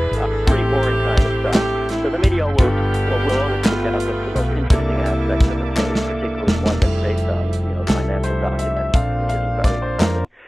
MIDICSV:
0, 0, Header, 1, 6, 480
1, 0, Start_track
1, 0, Key_signature, -1, "major"
1, 0, Tempo, 705882
1, 321, Time_signature, 6, 3, 24, 8
1, 6969, End_track
2, 0, Start_track
2, 0, Title_t, "Tonewheel organ"
2, 0, Program_c, 0, 16
2, 0, Note_on_c, 0, 71, 68
2, 0, Note_on_c, 0, 74, 60
2, 0, Note_on_c, 0, 76, 59
2, 0, Note_on_c, 0, 83, 70
2, 315, Note_off_c, 0, 74, 0
2, 315, Note_off_c, 0, 83, 0
2, 316, Note_off_c, 0, 71, 0
2, 324, Note_on_c, 0, 84, 72
2, 326, Note_on_c, 0, 69, 71
2, 326, Note_on_c, 0, 79, 62
2, 1740, Note_off_c, 0, 76, 0
2, 1747, Note_off_c, 0, 84, 0
2, 1748, Note_off_c, 0, 79, 0
2, 1759, Note_on_c, 0, 83, 74
2, 1760, Note_on_c, 0, 77, 59
2, 1761, Note_on_c, 0, 79, 62
2, 3174, Note_off_c, 0, 69, 0
2, 3184, Note_off_c, 0, 83, 0
2, 3185, Note_off_c, 0, 77, 0
2, 3185, Note_off_c, 0, 79, 0
2, 3199, Note_on_c, 0, 86, 79
2, 3200, Note_on_c, 0, 58, 68
2, 3200, Note_on_c, 0, 76, 61
2, 3202, Note_on_c, 0, 81, 60
2, 4625, Note_off_c, 0, 76, 0
2, 4625, Note_off_c, 0, 86, 0
2, 4626, Note_off_c, 0, 58, 0
2, 4626, Note_off_c, 0, 81, 0
2, 4636, Note_on_c, 0, 53, 52
2, 4636, Note_on_c, 0, 57, 59
2, 4639, Note_on_c, 0, 76, 62
2, 4640, Note_on_c, 0, 67, 54
2, 6065, Note_off_c, 0, 53, 0
2, 6065, Note_off_c, 0, 57, 0
2, 6066, Note_off_c, 0, 76, 0
2, 6067, Note_off_c, 0, 67, 0
2, 6082, Note_on_c, 0, 62, 51
2, 6083, Note_on_c, 0, 58, 57
2, 6084, Note_on_c, 0, 65, 55
2, 6085, Note_on_c, 0, 72, 61
2, 6969, Note_off_c, 0, 58, 0
2, 6969, Note_off_c, 0, 62, 0
2, 6969, Note_off_c, 0, 65, 0
2, 6969, Note_off_c, 0, 72, 0
2, 6969, End_track
3, 0, Start_track
3, 0, Title_t, "Grand piano"
3, 0, Program_c, 1, 0
3, 0, Control_c, 1, 64, 127
3, 0, Note_on_c, 1, 52, 65
3, 0, Note_on_c, 1, 62, 64
3, 0, Note_on_c, 1, 64, 61
3, 0, Note_on_c, 1, 68, 59
3, 0, Note_on_c, 1, 71, 68
3, 114, Note_off_c, 1, 62, 0
3, 114, Note_off_c, 1, 64, 0
3, 114, Note_off_c, 1, 68, 0
3, 140, Note_off_c, 1, 71, 0
3, 296, Note_off_c, 1, 52, 0
3, 318, Note_on_c, 1, 60, 75
3, 318, Note_on_c, 1, 64, 70
3, 320, Note_on_c, 1, 67, 66
3, 321, Note_on_c, 1, 45, 62
3, 324, Note_on_c, 1, 69, 82
3, 329, Control_c, 1, 64, 0
3, 439, Control_c, 1, 64, 127
3, 829, Note_off_c, 1, 60, 0
3, 829, Note_off_c, 1, 64, 0
3, 830, Note_off_c, 1, 67, 0
3, 832, Note_off_c, 1, 69, 0
3, 1013, Note_off_c, 1, 45, 0
3, 1036, Note_on_c, 1, 60, 62
3, 1036, Note_on_c, 1, 64, 60
3, 1041, Note_on_c, 1, 67, 58
3, 1045, Note_on_c, 1, 69, 74
3, 1547, Note_off_c, 1, 60, 0
3, 1547, Note_off_c, 1, 64, 0
3, 1550, Note_off_c, 1, 67, 0
3, 1552, Note_off_c, 1, 69, 0
3, 1759, Note_on_c, 1, 59, 71
3, 1761, Note_on_c, 1, 43, 61
3, 1761, Note_on_c, 1, 65, 65
3, 1761, Note_on_c, 1, 67, 68
3, 1766, Note_on_c, 1, 69, 82
3, 1769, Control_c, 1, 64, 0
3, 1907, Control_c, 1, 64, 127
3, 2269, Note_off_c, 1, 59, 0
3, 2270, Note_off_c, 1, 65, 0
3, 2270, Note_off_c, 1, 67, 0
3, 2272, Note_off_c, 1, 69, 0
3, 2453, Note_off_c, 1, 43, 0
3, 2473, Note_on_c, 1, 59, 66
3, 2475, Note_on_c, 1, 65, 59
3, 2477, Note_on_c, 1, 67, 59
3, 2481, Note_on_c, 1, 71, 74
3, 2986, Note_off_c, 1, 59, 0
3, 2986, Note_off_c, 1, 65, 0
3, 2988, Note_off_c, 1, 67, 0
3, 2989, Note_off_c, 1, 71, 0
3, 3195, Note_on_c, 1, 58, 74
3, 3197, Note_on_c, 1, 62, 65
3, 3200, Note_on_c, 1, 64, 67
3, 3201, Note_on_c, 1, 48, 60
3, 3202, Note_on_c, 1, 69, 80
3, 3208, Control_c, 1, 64, 0
3, 3335, Control_c, 1, 64, 127
3, 3707, Note_off_c, 1, 58, 0
3, 3708, Note_off_c, 1, 62, 0
3, 3709, Note_off_c, 1, 64, 0
3, 3710, Note_off_c, 1, 69, 0
3, 3893, Note_off_c, 1, 48, 0
3, 3911, Note_on_c, 1, 58, 75
3, 3915, Note_on_c, 1, 62, 73
3, 3919, Note_on_c, 1, 64, 74
3, 3920, Note_on_c, 1, 69, 86
3, 4425, Note_off_c, 1, 58, 0
3, 4427, Note_off_c, 1, 62, 0
3, 4429, Note_off_c, 1, 64, 0
3, 4430, Note_off_c, 1, 69, 0
3, 4636, Note_on_c, 1, 55, 44
3, 4637, Note_on_c, 1, 57, 42
3, 4646, Note_on_c, 1, 64, 49
3, 4649, Control_c, 1, 64, 0
3, 4765, Control_c, 1, 64, 127
3, 4957, Note_off_c, 1, 55, 0
3, 4958, Note_off_c, 1, 57, 0
3, 4962, Note_off_c, 1, 64, 0
3, 5352, Note_on_c, 1, 55, 41
3, 5353, Note_on_c, 1, 57, 39
3, 5357, Note_on_c, 1, 69, 74
3, 5359, Note_on_c, 1, 64, 46
3, 5572, Note_off_c, 1, 55, 0
3, 5572, Note_off_c, 1, 57, 0
3, 5576, Note_off_c, 1, 64, 0
3, 5601, Note_on_c, 1, 72, 72
3, 5606, Note_off_c, 1, 69, 0
3, 5824, Note_off_c, 1, 72, 0
3, 5839, Note_on_c, 1, 76, 81
3, 5951, Note_off_c, 1, 76, 0
3, 5961, Note_on_c, 1, 76, 79
3, 6076, Note_on_c, 1, 69, 45
3, 6082, Note_on_c, 1, 77, 85
3, 6083, Note_on_c, 1, 60, 43
3, 6084, Note_off_c, 1, 76, 0
3, 6084, Note_on_c, 1, 62, 53
3, 6088, Control_c, 1, 64, 0
3, 6225, Control_c, 1, 64, 127
3, 6307, Note_off_c, 1, 77, 0
3, 6317, Note_on_c, 1, 77, 84
3, 6559, Note_on_c, 1, 74, 84
3, 6567, Note_off_c, 1, 77, 0
3, 6672, Note_off_c, 1, 74, 0
3, 6679, Note_on_c, 1, 72, 70
3, 6794, Note_on_c, 1, 70, 78
3, 6804, Note_off_c, 1, 72, 0
3, 6969, Note_off_c, 1, 60, 0
3, 6969, Note_off_c, 1, 62, 0
3, 6969, Note_off_c, 1, 69, 0
3, 6969, Note_off_c, 1, 70, 0
3, 6969, End_track
4, 0, Start_track
4, 0, Title_t, "Saxophone section"
4, 0, Program_c, 2, 65
4, 0, Note_on_c, 2, 68, 76
4, 0, Note_on_c, 2, 71, 91
4, 91, Note_off_c, 2, 71, 0
4, 103, Note_on_c, 2, 69, 84
4, 305, Note_off_c, 2, 68, 0
4, 332, Note_off_c, 2, 69, 0
4, 340, Note_on_c, 2, 67, 99
4, 343, Note_on_c, 2, 60, 74
4, 343, Note_on_c, 2, 64, 74
4, 1024, Note_off_c, 2, 60, 0
4, 1024, Note_off_c, 2, 64, 0
4, 1044, Note_off_c, 2, 67, 0
4, 1052, Note_on_c, 2, 67, 90
4, 1270, Note_off_c, 2, 67, 0
4, 1294, Note_on_c, 2, 64, 79
4, 1582, Note_off_c, 2, 64, 0
4, 1777, Note_on_c, 2, 62, 71
4, 1778, Note_on_c, 2, 59, 70
4, 1778, Note_on_c, 2, 67, 98
4, 2461, Note_off_c, 2, 59, 0
4, 2461, Note_off_c, 2, 62, 0
4, 2461, Note_off_c, 2, 67, 0
4, 2488, Note_on_c, 2, 59, 65
4, 2490, Note_on_c, 2, 65, 88
4, 2491, Note_on_c, 2, 57, 67
4, 2964, Note_off_c, 2, 65, 0
4, 2983, Note_on_c, 2, 65, 71
4, 3086, Note_off_c, 2, 65, 0
4, 3176, Note_off_c, 2, 59, 0
4, 3177, Note_off_c, 2, 57, 0
4, 3213, Note_on_c, 2, 55, 61
4, 3214, Note_on_c, 2, 58, 60
4, 3217, Note_on_c, 2, 64, 84
4, 4139, Note_off_c, 2, 55, 0
4, 4139, Note_off_c, 2, 58, 0
4, 4141, Note_off_c, 2, 64, 0
4, 6969, End_track
5, 0, Start_track
5, 0, Title_t, "Fingered electric bass"
5, 0, Program_c, 3, 33
5, 77, Note_on_c, 3, 32, 96
5, 299, Note_off_c, 3, 32, 0
5, 320, Note_on_c, 3, 33, 91
5, 1492, Note_off_c, 3, 33, 0
5, 1521, Note_on_c, 3, 30, 81
5, 1741, Note_off_c, 3, 30, 0
5, 1760, Note_on_c, 3, 31, 97
5, 2932, Note_off_c, 3, 31, 0
5, 2960, Note_on_c, 3, 35, 91
5, 3180, Note_off_c, 3, 35, 0
5, 3198, Note_on_c, 3, 36, 95
5, 4372, Note_off_c, 3, 36, 0
5, 4399, Note_on_c, 3, 28, 87
5, 4620, Note_off_c, 3, 28, 0
5, 4638, Note_on_c, 3, 29, 85
5, 5332, Note_off_c, 3, 29, 0
5, 5362, Note_on_c, 3, 36, 77
5, 6055, Note_off_c, 3, 36, 0
5, 6077, Note_on_c, 3, 34, 84
5, 6773, Note_off_c, 3, 34, 0
5, 6797, Note_on_c, 3, 41, 87
5, 6969, Note_off_c, 3, 41, 0
5, 6969, End_track
6, 0, Start_track
6, 0, Title_t, "Drums"
6, 89, Note_on_c, 9, 42, 50
6, 157, Note_off_c, 9, 42, 0
6, 323, Note_on_c, 9, 36, 100
6, 323, Note_on_c, 9, 42, 81
6, 391, Note_off_c, 9, 36, 0
6, 391, Note_off_c, 9, 42, 0
6, 564, Note_on_c, 9, 42, 50
6, 632, Note_off_c, 9, 42, 0
6, 799, Note_on_c, 9, 36, 88
6, 802, Note_on_c, 9, 42, 44
6, 813, Note_on_c, 9, 38, 34
6, 867, Note_off_c, 9, 36, 0
6, 870, Note_off_c, 9, 42, 0
6, 881, Note_off_c, 9, 38, 0
6, 1041, Note_on_c, 9, 42, 80
6, 1043, Note_on_c, 9, 39, 85
6, 1053, Note_on_c, 9, 38, 108
6, 1109, Note_off_c, 9, 42, 0
6, 1111, Note_off_c, 9, 39, 0
6, 1121, Note_off_c, 9, 38, 0
6, 1284, Note_on_c, 9, 42, 55
6, 1296, Note_on_c, 9, 38, 35
6, 1352, Note_off_c, 9, 42, 0
6, 1364, Note_off_c, 9, 38, 0
6, 1521, Note_on_c, 9, 36, 84
6, 1521, Note_on_c, 9, 42, 55
6, 1589, Note_off_c, 9, 36, 0
6, 1589, Note_off_c, 9, 42, 0
6, 1757, Note_on_c, 9, 42, 76
6, 1759, Note_on_c, 9, 36, 108
6, 1825, Note_off_c, 9, 42, 0
6, 1827, Note_off_c, 9, 36, 0
6, 1999, Note_on_c, 9, 42, 48
6, 2067, Note_off_c, 9, 42, 0
6, 2239, Note_on_c, 9, 42, 45
6, 2250, Note_on_c, 9, 38, 34
6, 2307, Note_off_c, 9, 42, 0
6, 2318, Note_off_c, 9, 38, 0
6, 2474, Note_on_c, 9, 42, 84
6, 2477, Note_on_c, 9, 39, 89
6, 2486, Note_on_c, 9, 38, 113
6, 2542, Note_off_c, 9, 42, 0
6, 2545, Note_off_c, 9, 39, 0
6, 2554, Note_off_c, 9, 38, 0
6, 2720, Note_on_c, 9, 42, 55
6, 2788, Note_off_c, 9, 42, 0
6, 2964, Note_on_c, 9, 42, 53
6, 3032, Note_off_c, 9, 42, 0
6, 3197, Note_on_c, 9, 42, 83
6, 3198, Note_on_c, 9, 36, 105
6, 3265, Note_off_c, 9, 42, 0
6, 3266, Note_off_c, 9, 36, 0
6, 3440, Note_on_c, 9, 42, 46
6, 3508, Note_off_c, 9, 42, 0
6, 3675, Note_on_c, 9, 36, 87
6, 3677, Note_on_c, 9, 42, 47
6, 3688, Note_on_c, 9, 38, 34
6, 3743, Note_off_c, 9, 36, 0
6, 3745, Note_off_c, 9, 42, 0
6, 3756, Note_off_c, 9, 38, 0
6, 3921, Note_on_c, 9, 39, 91
6, 3929, Note_on_c, 9, 38, 58
6, 3989, Note_off_c, 9, 39, 0
6, 3997, Note_off_c, 9, 38, 0
6, 4049, Note_on_c, 9, 38, 60
6, 4117, Note_off_c, 9, 38, 0
6, 4407, Note_on_c, 9, 38, 97
6, 4475, Note_off_c, 9, 38, 0
6, 4527, Note_on_c, 9, 38, 88
6, 4595, Note_off_c, 9, 38, 0
6, 4634, Note_on_c, 9, 49, 73
6, 4637, Note_on_c, 9, 36, 94
6, 4702, Note_off_c, 9, 49, 0
6, 4705, Note_off_c, 9, 36, 0
6, 4879, Note_on_c, 9, 42, 43
6, 4947, Note_off_c, 9, 42, 0
6, 5120, Note_on_c, 9, 42, 53
6, 5188, Note_off_c, 9, 42, 0
6, 5358, Note_on_c, 9, 39, 74
6, 5358, Note_on_c, 9, 42, 70
6, 5370, Note_on_c, 9, 38, 97
6, 5426, Note_off_c, 9, 39, 0
6, 5426, Note_off_c, 9, 42, 0
6, 5438, Note_off_c, 9, 38, 0
6, 5600, Note_on_c, 9, 42, 48
6, 5668, Note_off_c, 9, 42, 0
6, 5841, Note_on_c, 9, 42, 60
6, 5909, Note_off_c, 9, 42, 0
6, 6076, Note_on_c, 9, 42, 73
6, 6078, Note_on_c, 9, 36, 95
6, 6144, Note_off_c, 9, 42, 0
6, 6146, Note_off_c, 9, 36, 0
6, 6320, Note_on_c, 9, 42, 43
6, 6388, Note_off_c, 9, 42, 0
6, 6556, Note_on_c, 9, 36, 78
6, 6560, Note_on_c, 9, 42, 58
6, 6570, Note_on_c, 9, 38, 31
6, 6624, Note_off_c, 9, 36, 0
6, 6628, Note_off_c, 9, 42, 0
6, 6638, Note_off_c, 9, 38, 0
6, 6800, Note_on_c, 9, 42, 70
6, 6801, Note_on_c, 9, 39, 72
6, 6812, Note_on_c, 9, 38, 99
6, 6868, Note_off_c, 9, 42, 0
6, 6869, Note_off_c, 9, 39, 0
6, 6880, Note_off_c, 9, 38, 0
6, 6969, End_track
0, 0, End_of_file